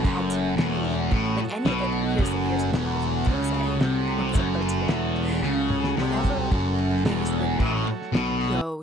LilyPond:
<<
  \new Staff \with { instrumentName = "Transistor combo organ" } { \time 4/4 \key fis \minor \tempo 4 = 111 <fis a fis' a' cis''>1~ | <fis a fis' a' cis''>1~ | <fis a fis' a' cis''>1~ | <fis a fis' a' cis''>1 | }
  \new Staff \with { instrumentName = "Distorted electric guitar" } { \clef bass \time 4/4 \key fis \minor fis,4 e,4 a,8 r8 b,4 | fis,4 e,4 cis4 bis,4 | fis,4 e,4 cis4 bis,4 | fis,4 e,4 a,8 r8 b,4 | }
  \new Staff \with { instrumentName = "Picked electric bass" } { \clef bass \time 4/4 \key fis \minor fis,,4 e,,4 a,,8 r8 b,,4 | fis,,4 e,,4 cis,4 bis,,4 | fis,,4 e,,4 cis,4 bis,,4 | fis,,4 e,,4 a,,8 r8 b,,4 | }
  \new DrumStaff \with { instrumentName = "Drums" } \drummode { \time 4/4 <bd cymr>8 cymr8 <cymr sn>8 cymr8 <bd cymr>8 cymr8 <cymr sn>8 cymr8 | <bd cymr>8 cymr8 <cymr sn>8 cymr8 <bd cymr>8 cymr8 <cymr sn>8 cymr8 | <bd cymr>8 cymr8 <cymr sn>8 cymr8 sn8 toml16 sn16 sn8 bd16 tomfh16 | <bd cymr>8 cymr8 <cymr sn>8 cymr8 <bd cymr>8 cymr16 sn16 <cymr sn>8 cymr8 | }
>>